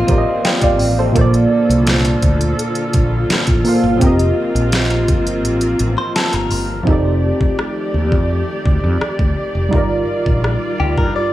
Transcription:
Already playing: string section D#3 A#3 C4 F4, synth keys F3 C4 G4 A#4 D#5, clean electric guitar F4
0.07 fretless electric bass A1, synth keys F3 C4 G4 A#4, kick, closed hi-hat
0.12 synth keys D5
0.18 synth keys D#5
0.45 synth keys D#5 G5, snare, closed hi-hat
0.61 fretless electric bass G1, synth keys D5 F5, kick, closed hi-hat
0.79 fretless electric bass A1, open hi-hat
0.99 synth keys A4 C5
1.12 fretless electric bass A#1, synth keys A#2 A#3, string section D3, kick, closed hi-hat
1.16 string section F4 A4, synth keys A4 C5
1.21 synth keys D5
1.34 closed hi-hat
1.69 fretless electric bass C2, closed hi-hat
1.87 snare, closed hi-hat
2.05 closed hi-hat
2.22 fretless electric bass D2, kick, closed hi-hat
2.41 closed hi-hat
2.59 closed hi-hat
2.75 closed hi-hat
2.93 fretless electric bass A#1, kick, closed hi-hat
3.30 muted fretless electric bass stroke, snare, closed hi-hat
3.47 fretless electric bass A1, kick, closed hi-hat
3.64 synth keys A#2 A#3 A4 C5, open hi-hat
3.69 synth keys F5
3.83 fretless electric bass G1
3.97 synth keys F3 C4
4.01 fretless electric bass F1, string section D#3 A#3 C4, synth keys G4 A#4, kick, closed hi-hat
4.07 synth keys D#5
4.19 closed hi-hat
4.55 fretless electric bass A#1, closed hi-hat
4.72 snare, closed hi-hat
4.90 closed hi-hat
5.08 fretless electric bass G1, kick, closed hi-hat
5.27 closed hi-hat
5.44 fretless electric bass A1, closed hi-hat
5.61 closed hi-hat
5.79 fretless electric bass A1, closed hi-hat
5.98 clean electric guitar C5
6.16 clean electric guitar A4, snare, closed hi-hat
6.33 fretless electric bass G1, clean electric guitar A#4, closed hi-hat
6.51 fretless electric bass G1, open hi-hat
6.83 fretless electric bass F1, string section D#3 A3 G4 D5, synth keys F3 C4 D#4, kick
6.89 synth keys G4 A4 D5
7.41 kick
7.59 cross-stick
7.94 fretless electric bass D#2
8.12 fretless electric bass F2, kick
8.66 fretless electric bass D2, kick
8.84 fretless electric bass F2
9.01 muted fretless electric bass stroke, cross-stick
9.19 fretless electric bass D2, kick
9.55 fretless electric bass F1
9.69 fretless electric bass G1, synth keys G3 D#4, string section G3 F4, kick
9.73 synth keys F4 A#4
9.78 synth keys D5
10.26 fretless electric bass A#1, kick
10.44 cross-stick
10.80 fretless electric bass D2, clean electric guitar G4
10.98 fretless electric bass G2, clean electric guitar A#4, kick
11.16 clean electric guitar D5

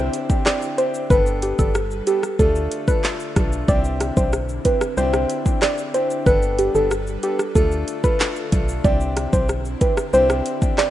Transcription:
Already playing: fm bass C2, analog synth pad D3 C4 D4 E4, grand piano C4 D4 E4 G4, synth pluck C5
0.14 closed hi-hat, shaker
0.29 grand piano C4 D4 E4 G4, kick, shaker
0.46 synth pluck D5, cross-stick, clap, shaker
0.62 shaker
0.78 grand piano C4 D4 E4 G4, synth pluck C5, closed hi-hat, shaker
0.94 shaker
1.10 fm bass G1, analog synth pad G3 A4 B4, grand piano B3 D4 G4 A4, synth pluck B4, kick, shaker
1.26 shaker
1.42 synth pluck G4, closed hi-hat, shaker
1.58 fm bass G1, grand piano B3 D4 G4 A4, synth pluck A4, kick, shaker
1.75 cross-stick, shaker
1.91 shaker
2.07 grand piano B3 D4 G4 A4, synth pluck G4, closed hi-hat, shaker
2.23 cross-stick, shaker
2.39 fm bass D2, analog synth pad D3 F4, grand piano A3 D4 F4 A4, synth pluck A4, kick, shaker
2.56 shaker
2.72 closed hi-hat, shaker
2.88 grand piano A3 D4 F4 A4, synth pluck B4, kick, shaker
3.04 clap, shaker
3.20 shaker
3.36 fm bass B1, grand piano A3 D4 F4 A4, kick, cross-stick, closed hi-hat, shaker
3.52 shaker
3.68 fm bass C2, analog synth pad D3 C4 D4 E4, grand piano C4 D4 E4 G4, synth pluck D5, kick, shaker
3.84 shaker
4.00 cross-stick, closed hi-hat, shaker
4.17 fm bass B1, grand piano C4 D4 E4 G4, synth pluck C5, kick, shaker
4.33 cross-stick, shaker
4.49 shaker
4.65 grand piano C4 D4 E4 G4, synth pluck B4, kick, closed hi-hat, shaker
4.81 cross-stick, shaker
4.97 fm bass C2, grand piano C4 D4 E4 G4, synth pluck C5, shaker
5.13 cross-stick, shaker
5.30 closed hi-hat, shaker
5.46 grand piano C4 D4 E4 G4, kick, shaker
5.62 synth pluck D5, cross-stick, clap, shaker
5.78 shaker
5.94 grand piano C4 D4 E4 G4, synth pluck C5, closed hi-hat, shaker
6.10 shaker
6.26 fm bass G1, analog synth pad G3 A4 B4, grand piano B3 D4 G4 A4, synth pluck B4, kick, shaker
6.42 shaker
6.59 synth pluck G4, closed hi-hat, shaker
6.74 fm bass G1, grand piano B3 D4 G4 A4, synth pluck A4, shaker
6.91 cross-stick, shaker
7.07 shaker
7.23 grand piano B3 D4 G4 A4, synth pluck G4, closed hi-hat, shaker
7.39 cross-stick, shaker
7.55 fm bass D2, analog synth pad D3 F4, grand piano A3 D4 F4 A4, synth pluck A4, kick, shaker
7.72 shaker
7.88 closed hi-hat, shaker
8.04 grand piano A3 D4 F4 A4, synth pluck B4, kick, shaker
8.20 clap, shaker
8.36 shaker
8.52 fm bass B1, grand piano A3 D4 F4 A4, kick, closed hi-hat, shaker
8.69 shaker
8.84 fm bass C2, analog synth pad D3 C4 E4, grand piano C4 D4 E4 G4, synth pluck D5, kick, shaker
9.00 shaker
9.17 cross-stick, closed hi-hat, shaker
9.33 fm bass B1, grand piano C4 D4 E4 G4, synth pluck C5, kick, shaker
9.49 cross-stick, shaker
9.65 shaker
9.81 grand piano C4 D4 E4 G4, synth pluck B4, kick, closed hi-hat, shaker
9.97 cross-stick, shaker
10.13 fm bass C2, grand piano C4 D4 E4 G4, synth pluck C5, shaker
10.30 cross-stick, shaker
10.46 closed hi-hat, shaker
10.62 grand piano C4 D4 E4 G4, kick, shaker
10.78 synth pluck D5, cross-stick, clap, shaker

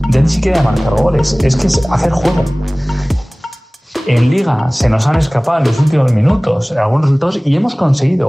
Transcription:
Already playing: wobble bass G1
0.04 high conga, low woodblock
0.12 wobble bass A#1, closed hi-hat
0.34 closed hi-hat, high conga
0.55 wobble bass G1, snare, closed hi-hat
0.68 high conga
0.76 snare, closed hi-hat
0.98 closed hi-hat, high conga
1.19 low conga, low woodblock
1.30 high conga
1.40 wobble bass G1, kick, closed hi-hat
1.61 closed hi-hat
1.74 kick, low woodblock
1.83 wobble bass A#1, closed hi-hat
2.04 closed hi-hat
2.25 wobble bass G1, snare, closed hi-hat
2.37 low woodblock
2.46 closed hi-hat
2.68 closed hi-hat
2.89 low woodblock
3.10 kick, closed hi-hat
3.32 closed hi-hat
3.44 low woodblock
3.53 closed hi-hat
3.74 closed hi-hat
3.95 snare, closed hi-hat
4.17 snare, closed hi-hat
4.38 closed hi-hat
4.59 low woodblock
4.80 kick, closed hi-hat
5.02 closed hi-hat
5.14 kick, low woodblock
5.23 closed hi-hat
5.44 closed hi-hat
5.65 snare, closed hi-hat
5.78 low woodblock
5.87 closed hi-hat
6.08 closed hi-hat
6.29 kick, low woodblock

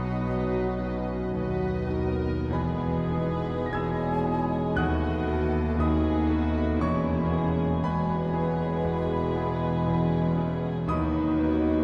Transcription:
Already playing: grand piano B1 B2 B3 D#4 F#4 G#4 D#5 F#5 G#5, double bass section B1, cello section B2, bassoon F#3, french horn section F#3, viola section D#4, clarinet F#4, flute F#4, violin section B4 D#5, cor anglais D#5
0.27 grand piano B1 B2, viola section D#4
0.79 grand piano B3 D#4 F#4, viola section C#4
1.33 grand piano B1 B2, cello section D#2, double bass section D#2, viola section B3, violin section B4 D#5
1.88 grand piano B3 D#4 F#4, violin section A#4
2.50 grand piano E1 E2 B5, double bass section E1, cello section E2, bassoon G#3, french horn section B3, clarinet E4, violin section G#4 B4, flute B4, cor anglais D#5
2.54 grand piano B4 G#5
3.11 grand piano B3 D#4 G#4, violin section B4
3.66 grand piano E2 A#6
3.71 grand piano E1 G#5 E6 G#6, bassoon G#3, viola section A#3, clarinet E4, french horn section G#4, violin section C#5, cor anglais D#5, flute G#5
4.25 viola section G#3, grand piano B3 D#4 G#4
4.75 cello section D#2, grand piano D#2 D#3 F#5 D#6 F#6, double bass section D#2, bassoon A3, viola section B3, violin section F#4 D#5, french horn section F#4, clarinet F#4, flute F#5
4.80 cor anglais B4
5.26 grand piano B3 F#4 A4, violin section A4
5.77 grand piano D#2 D#3 D#5 D#6, bassoon A3, viola section B3, french horn section D#4, clarinet F#4, violin section G#4 B4, cor anglais B4, flute D#5
5.81 grand piano B5
6.28 grand piano B3 F#4 A4, violin section F#4
6.77 grand piano E1 E2, double bass section E1, cello section E2, bassoon G#3, viola section A#3, french horn section C#4, violin section E4 G#4, clarinet E4, flute C#5
6.81 cor anglais B4, grand piano C#5 C#6
7.28 grand piano B3 E4 G#4, violin section G#4
7.82 grand piano E1 E2 B4 G#5 B5, viola section G#3, bassoon G#3, french horn section B3, clarinet E4, violin section G#4 C#5, flute B4, cor anglais B4
8.33 grand piano B3 E4 G#4
8.84 grand piano E1 E2, viola section G#3, violin section B4
9.36 viola section B3, grand piano B3 E4 G#4
9.86 grand piano E1 E2, viola section C#4
10.37 grand piano B3 E4 G#4
10.87 grand piano D#2 D#3 D#5 B5 D#6, cello section D#2, double bass section D#2, bassoon F#3, viola section B3, clarinet D#4, french horn section D#4, violin section F#4 B4, cor anglais B4, flute D#5
11.39 viola section A#3, grand piano B3 F#4 B4

